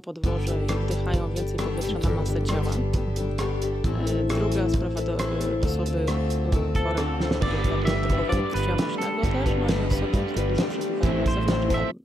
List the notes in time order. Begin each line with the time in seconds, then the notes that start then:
0.24 G1 G3 B3 D4 G4 A4, kick, closed hi-hat
0.47 D4 G4 A4, closed hi-hat
0.68 G3 B3 D4 G4 A4, cross-stick, closed hi-hat
0.91 closed hi-hat
1.14 B3 D4 G4 A4, kick, closed hi-hat
1.36 D4 G4 A4, closed hi-hat
1.58 G3 B3 D4 G4 A4, cross-stick, closed hi-hat
1.81 D4 G4 A4, closed hi-hat
2.03 G1 G3 B3 D4 G4 A4, kick, closed hi-hat
2.26 G4 A4, closed hi-hat
2.30 D4
2.48 G3 B3 D4 G4 A4, cross-stick, closed hi-hat
2.72 closed hi-hat
2.93 B3 D4 G4, kick, closed hi-hat
2.98 A4
3.16 D4 G4 A4, closed hi-hat
3.38 G3 B3 D4 G4 A4, cross-stick, closed hi-hat
3.61 D4 G4 A4, closed hi-hat
3.84 A1 A2 E3 A3 C4 E4 A4, kick, closed hi-hat
4.06 A3 C4 E4 A4, closed hi-hat
4.29 A2 E3 A3 C4 E4 A4, cross-stick, closed hi-hat
4.52 closed hi-hat
4.74 A3 C4 E4, kick, closed hi-hat
4.78 A4
4.96 A3 C4 E4 A4, closed hi-hat
5.18 A2 E3 A3 C4 E4 A4, cross-stick, closed hi-hat
5.40 A3 C4 E4 A4, closed hi-hat
5.63 D2 D3 A3 C4 F4 A4, kick, closed hi-hat
5.85 C4 F4 A4, closed hi-hat
6.07 D3 A3 C4 F4 A4, cross-stick, closed hi-hat
6.30 closed hi-hat
6.52 A3 C4 F4 A4, kick, closed hi-hat
6.75 C4 F4 A4, kick, closed hi-hat
6.97 D3 A3 C4 F4 A4, cross-stick, closed hi-hat
7.20 C4 F4 A4, snare
7.31 snare
7.42 G1 G3 A3 B3 D4 G4 B4 D5, kick, crash
7.64 G4 B4, kick, closed hi-hat
7.69 D4
7.85 G3 A3 D4 E5, snare, closed hi-hat
7.90 G4 B4
8.10 B3 G4 B4, kick, closed hi-hat
8.14 G3 D4
8.29 G2 D5, kick, closed hi-hat
8.34 A3 D4 G4 B4
8.54 G1 G4 B4, closed hi-hat
8.59 D4
8.77 G3 A3 D4 G4 B4, snare, closed hi-hat
8.98 A4, closed hi-hat
9.23 G1 G3 A3 B3 D4 G4 B4, kick, closed hi-hat
9.46 D4 G4 B4, kick, closed hi-hat
9.68 G3 A3 D4 G4 B4, snare, closed hi-hat
9.91 G3 B3 D4 G4 B4, kick, closed hi-hat
10.13 G2 A3 D4 G4 B4, kick, closed hi-hat
10.36 G1 D4 G4 B4, closed hi-hat
10.58 G3 A3 D4 G4 B4, snare, closed hi-hat
10.81 closed hi-hat
11.03 A1 A2 E3 A3 C4 E4 A4 C5, kick, closed hi-hat
11.26 A3 E4 C5, kick, closed hi-hat
11.48 A2 E3 A3 C4 E4 C5, snare, closed hi-hat
11.69 A3 C4 E4 A4 C5, kick, closed hi-hat
11.73 A2 E5